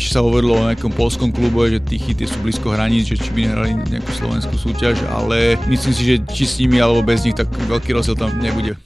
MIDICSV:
0, 0, Header, 1, 4, 480
1, 0, Start_track
1, 0, Tempo, 441176
1, 122, Time_signature, 4, 2, 24, 8
1, 9455, End_track
2, 0, Start_track
2, 0, Title_t, "Tonewheel organ"
2, 0, Program_c, 0, 16
2, 3964, Note_on_c, 0, 58, 77
2, 4087, Note_off_c, 0, 58, 0
2, 4103, Note_on_c, 0, 63, 75
2, 4177, Note_off_c, 0, 63, 0
2, 4582, Note_on_c, 0, 68, 73
2, 4626, Note_off_c, 0, 68, 0
2, 4820, Note_on_c, 0, 56, 77
2, 4896, Note_off_c, 0, 56, 0
2, 5162, Note_on_c, 0, 68, 73
2, 5392, Note_off_c, 0, 68, 0
2, 5401, Note_on_c, 0, 61, 78
2, 5532, Note_off_c, 0, 61, 0
2, 5538, Note_on_c, 0, 68, 75
2, 5584, Note_off_c, 0, 68, 0
2, 5639, Note_on_c, 0, 58, 75
2, 5743, Note_off_c, 0, 58, 0
2, 5876, Note_on_c, 0, 65, 80
2, 6108, Note_off_c, 0, 65, 0
2, 6112, Note_on_c, 0, 68, 68
2, 6241, Note_off_c, 0, 68, 0
2, 6252, Note_on_c, 0, 61, 71
2, 6332, Note_off_c, 0, 61, 0
2, 6495, Note_on_c, 0, 68, 67
2, 6543, Note_off_c, 0, 68, 0
2, 6833, Note_on_c, 0, 56, 95
2, 6899, Note_off_c, 0, 56, 0
2, 7317, Note_on_c, 0, 61, 100
2, 7381, Note_off_c, 0, 61, 0
2, 7559, Note_on_c, 0, 61, 103
2, 7663, Note_off_c, 0, 61, 0
2, 7697, Note_on_c, 0, 65, 95
2, 7790, Note_off_c, 0, 65, 0
2, 7797, Note_on_c, 0, 58, 76
2, 7923, Note_off_c, 0, 58, 0
2, 7935, Note_on_c, 0, 63, 75
2, 8014, Note_off_c, 0, 63, 0
2, 8416, Note_on_c, 0, 68, 73
2, 8464, Note_off_c, 0, 68, 0
2, 8654, Note_on_c, 0, 56, 78
2, 8733, Note_off_c, 0, 56, 0
2, 9001, Note_on_c, 0, 68, 75
2, 9231, Note_off_c, 0, 68, 0
2, 9239, Note_on_c, 0, 61, 82
2, 9371, Note_off_c, 0, 61, 0
2, 9377, Note_on_c, 0, 68, 73
2, 9424, Note_off_c, 0, 68, 0
2, 9455, End_track
3, 0, Start_track
3, 0, Title_t, "Detuned saw bass"
3, 0, Program_c, 1, 39
3, 124, Note_on_c, 1, 34, 94
3, 793, Note_off_c, 1, 34, 0
3, 841, Note_on_c, 1, 37, 90
3, 2711, Note_off_c, 1, 37, 0
3, 2760, Note_on_c, 1, 37, 86
3, 2938, Note_off_c, 1, 37, 0
3, 3005, Note_on_c, 1, 34, 73
3, 3181, Note_off_c, 1, 34, 0
3, 3245, Note_on_c, 1, 34, 84
3, 3913, Note_off_c, 1, 34, 0
3, 3958, Note_on_c, 1, 34, 99
3, 4630, Note_off_c, 1, 34, 0
3, 4682, Note_on_c, 1, 37, 92
3, 6552, Note_off_c, 1, 37, 0
3, 6599, Note_on_c, 1, 37, 86
3, 6777, Note_off_c, 1, 37, 0
3, 6838, Note_on_c, 1, 34, 81
3, 7017, Note_off_c, 1, 34, 0
3, 7082, Note_on_c, 1, 34, 88
3, 7752, Note_off_c, 1, 34, 0
3, 7810, Note_on_c, 1, 34, 93
3, 8476, Note_off_c, 1, 34, 0
3, 8519, Note_on_c, 1, 37, 89
3, 9455, Note_off_c, 1, 37, 0
3, 9455, End_track
4, 0, Start_track
4, 0, Title_t, "Drums"
4, 119, Note_on_c, 9, 42, 89
4, 123, Note_on_c, 9, 36, 104
4, 228, Note_off_c, 9, 42, 0
4, 231, Note_off_c, 9, 36, 0
4, 355, Note_on_c, 9, 36, 92
4, 360, Note_on_c, 9, 42, 75
4, 464, Note_off_c, 9, 36, 0
4, 469, Note_off_c, 9, 42, 0
4, 496, Note_on_c, 9, 38, 42
4, 596, Note_off_c, 9, 38, 0
4, 596, Note_on_c, 9, 38, 114
4, 599, Note_on_c, 9, 39, 105
4, 599, Note_on_c, 9, 42, 86
4, 705, Note_off_c, 9, 38, 0
4, 707, Note_off_c, 9, 39, 0
4, 708, Note_off_c, 9, 42, 0
4, 737, Note_on_c, 9, 38, 32
4, 843, Note_on_c, 9, 42, 69
4, 845, Note_off_c, 9, 38, 0
4, 952, Note_off_c, 9, 42, 0
4, 975, Note_on_c, 9, 38, 38
4, 1073, Note_on_c, 9, 36, 113
4, 1080, Note_on_c, 9, 42, 87
4, 1084, Note_off_c, 9, 38, 0
4, 1182, Note_off_c, 9, 36, 0
4, 1188, Note_off_c, 9, 42, 0
4, 1218, Note_on_c, 9, 38, 46
4, 1315, Note_on_c, 9, 42, 64
4, 1327, Note_off_c, 9, 38, 0
4, 1424, Note_off_c, 9, 42, 0
4, 1457, Note_on_c, 9, 38, 46
4, 1559, Note_on_c, 9, 39, 96
4, 1562, Note_off_c, 9, 38, 0
4, 1562, Note_on_c, 9, 38, 104
4, 1564, Note_on_c, 9, 42, 73
4, 1667, Note_off_c, 9, 39, 0
4, 1671, Note_off_c, 9, 38, 0
4, 1672, Note_off_c, 9, 42, 0
4, 1708, Note_on_c, 9, 38, 45
4, 1803, Note_on_c, 9, 42, 68
4, 1816, Note_off_c, 9, 38, 0
4, 1912, Note_off_c, 9, 42, 0
4, 2037, Note_on_c, 9, 36, 108
4, 2037, Note_on_c, 9, 42, 81
4, 2146, Note_off_c, 9, 36, 0
4, 2146, Note_off_c, 9, 42, 0
4, 2180, Note_on_c, 9, 38, 46
4, 2280, Note_on_c, 9, 42, 69
4, 2285, Note_on_c, 9, 36, 93
4, 2289, Note_off_c, 9, 38, 0
4, 2389, Note_off_c, 9, 42, 0
4, 2393, Note_off_c, 9, 36, 0
4, 2423, Note_on_c, 9, 38, 54
4, 2516, Note_off_c, 9, 38, 0
4, 2516, Note_on_c, 9, 38, 103
4, 2516, Note_on_c, 9, 39, 104
4, 2520, Note_on_c, 9, 42, 77
4, 2625, Note_off_c, 9, 38, 0
4, 2625, Note_off_c, 9, 39, 0
4, 2629, Note_off_c, 9, 42, 0
4, 2762, Note_on_c, 9, 38, 106
4, 2762, Note_on_c, 9, 42, 84
4, 2871, Note_off_c, 9, 38, 0
4, 2871, Note_off_c, 9, 42, 0
4, 2907, Note_on_c, 9, 38, 31
4, 2991, Note_on_c, 9, 42, 81
4, 3016, Note_off_c, 9, 38, 0
4, 3099, Note_off_c, 9, 42, 0
4, 3139, Note_on_c, 9, 38, 47
4, 3248, Note_off_c, 9, 38, 0
4, 3251, Note_on_c, 9, 42, 70
4, 3360, Note_off_c, 9, 42, 0
4, 3386, Note_on_c, 9, 36, 86
4, 3481, Note_on_c, 9, 39, 106
4, 3488, Note_on_c, 9, 42, 78
4, 3489, Note_on_c, 9, 38, 118
4, 3495, Note_off_c, 9, 36, 0
4, 3590, Note_off_c, 9, 39, 0
4, 3597, Note_off_c, 9, 38, 0
4, 3597, Note_off_c, 9, 42, 0
4, 3623, Note_on_c, 9, 38, 42
4, 3730, Note_off_c, 9, 38, 0
4, 3730, Note_on_c, 9, 38, 103
4, 3730, Note_on_c, 9, 42, 84
4, 3838, Note_off_c, 9, 42, 0
4, 3839, Note_off_c, 9, 38, 0
4, 3959, Note_on_c, 9, 36, 108
4, 3968, Note_on_c, 9, 42, 92
4, 4068, Note_off_c, 9, 36, 0
4, 4077, Note_off_c, 9, 42, 0
4, 4196, Note_on_c, 9, 42, 62
4, 4203, Note_on_c, 9, 36, 93
4, 4304, Note_off_c, 9, 42, 0
4, 4312, Note_off_c, 9, 36, 0
4, 4342, Note_on_c, 9, 38, 42
4, 4441, Note_on_c, 9, 39, 106
4, 4446, Note_on_c, 9, 42, 81
4, 4447, Note_off_c, 9, 38, 0
4, 4447, Note_on_c, 9, 38, 114
4, 4550, Note_off_c, 9, 39, 0
4, 4555, Note_off_c, 9, 42, 0
4, 4556, Note_off_c, 9, 38, 0
4, 4581, Note_on_c, 9, 38, 31
4, 4688, Note_on_c, 9, 42, 73
4, 4690, Note_off_c, 9, 38, 0
4, 4797, Note_off_c, 9, 42, 0
4, 4820, Note_on_c, 9, 38, 34
4, 4925, Note_on_c, 9, 36, 104
4, 4928, Note_off_c, 9, 38, 0
4, 4930, Note_on_c, 9, 42, 81
4, 5034, Note_off_c, 9, 36, 0
4, 5039, Note_off_c, 9, 42, 0
4, 5067, Note_on_c, 9, 38, 45
4, 5163, Note_on_c, 9, 42, 59
4, 5176, Note_off_c, 9, 38, 0
4, 5272, Note_off_c, 9, 42, 0
4, 5303, Note_on_c, 9, 38, 47
4, 5395, Note_on_c, 9, 42, 80
4, 5401, Note_on_c, 9, 39, 101
4, 5402, Note_off_c, 9, 38, 0
4, 5402, Note_on_c, 9, 38, 123
4, 5504, Note_off_c, 9, 42, 0
4, 5510, Note_off_c, 9, 39, 0
4, 5511, Note_off_c, 9, 38, 0
4, 5537, Note_on_c, 9, 38, 44
4, 5646, Note_off_c, 9, 38, 0
4, 5646, Note_on_c, 9, 42, 66
4, 5754, Note_off_c, 9, 42, 0
4, 5878, Note_on_c, 9, 42, 96
4, 5885, Note_on_c, 9, 36, 123
4, 5987, Note_off_c, 9, 42, 0
4, 5994, Note_off_c, 9, 36, 0
4, 6027, Note_on_c, 9, 38, 46
4, 6118, Note_on_c, 9, 36, 94
4, 6122, Note_on_c, 9, 42, 70
4, 6136, Note_off_c, 9, 38, 0
4, 6226, Note_off_c, 9, 36, 0
4, 6230, Note_off_c, 9, 42, 0
4, 6261, Note_on_c, 9, 38, 56
4, 6356, Note_on_c, 9, 39, 114
4, 6365, Note_on_c, 9, 42, 83
4, 6367, Note_off_c, 9, 38, 0
4, 6367, Note_on_c, 9, 38, 116
4, 6465, Note_off_c, 9, 39, 0
4, 6474, Note_off_c, 9, 42, 0
4, 6476, Note_off_c, 9, 38, 0
4, 6606, Note_on_c, 9, 42, 66
4, 6714, Note_off_c, 9, 42, 0
4, 6840, Note_on_c, 9, 42, 84
4, 6949, Note_off_c, 9, 42, 0
4, 6989, Note_on_c, 9, 38, 53
4, 7082, Note_on_c, 9, 42, 68
4, 7098, Note_off_c, 9, 38, 0
4, 7190, Note_off_c, 9, 42, 0
4, 7225, Note_on_c, 9, 36, 100
4, 7317, Note_on_c, 9, 39, 112
4, 7321, Note_on_c, 9, 42, 90
4, 7325, Note_on_c, 9, 38, 115
4, 7334, Note_off_c, 9, 36, 0
4, 7425, Note_off_c, 9, 39, 0
4, 7430, Note_off_c, 9, 42, 0
4, 7433, Note_off_c, 9, 38, 0
4, 7455, Note_on_c, 9, 38, 37
4, 7552, Note_on_c, 9, 42, 70
4, 7564, Note_off_c, 9, 38, 0
4, 7661, Note_off_c, 9, 42, 0
4, 7793, Note_on_c, 9, 42, 77
4, 7810, Note_on_c, 9, 36, 117
4, 7902, Note_off_c, 9, 42, 0
4, 7919, Note_off_c, 9, 36, 0
4, 8039, Note_on_c, 9, 36, 84
4, 8042, Note_on_c, 9, 42, 64
4, 8148, Note_off_c, 9, 36, 0
4, 8150, Note_off_c, 9, 42, 0
4, 8179, Note_on_c, 9, 38, 44
4, 8275, Note_off_c, 9, 38, 0
4, 8275, Note_on_c, 9, 38, 113
4, 8277, Note_on_c, 9, 39, 118
4, 8277, Note_on_c, 9, 42, 75
4, 8384, Note_off_c, 9, 38, 0
4, 8385, Note_off_c, 9, 42, 0
4, 8386, Note_off_c, 9, 39, 0
4, 8411, Note_on_c, 9, 38, 35
4, 8512, Note_on_c, 9, 42, 61
4, 8519, Note_off_c, 9, 38, 0
4, 8621, Note_off_c, 9, 42, 0
4, 8653, Note_on_c, 9, 38, 37
4, 8762, Note_off_c, 9, 38, 0
4, 8762, Note_on_c, 9, 36, 111
4, 8766, Note_on_c, 9, 42, 86
4, 8871, Note_off_c, 9, 36, 0
4, 8874, Note_off_c, 9, 42, 0
4, 8894, Note_on_c, 9, 38, 48
4, 8999, Note_on_c, 9, 42, 72
4, 9003, Note_off_c, 9, 38, 0
4, 9108, Note_off_c, 9, 42, 0
4, 9137, Note_on_c, 9, 38, 45
4, 9237, Note_off_c, 9, 38, 0
4, 9237, Note_on_c, 9, 38, 109
4, 9237, Note_on_c, 9, 39, 117
4, 9241, Note_on_c, 9, 42, 79
4, 9346, Note_off_c, 9, 38, 0
4, 9346, Note_off_c, 9, 39, 0
4, 9350, Note_off_c, 9, 42, 0
4, 9378, Note_on_c, 9, 38, 49
4, 9455, Note_off_c, 9, 38, 0
4, 9455, End_track
0, 0, End_of_file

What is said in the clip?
Ešte sa hovorilo o nejakom polskom klubu, že tí chyty sú blízko hraníc, že či by nehrali nejakú slovenskú súťaž, ale myslím si, že či s nimi alebo bez nich, tak veľký rozdiel tam nebude.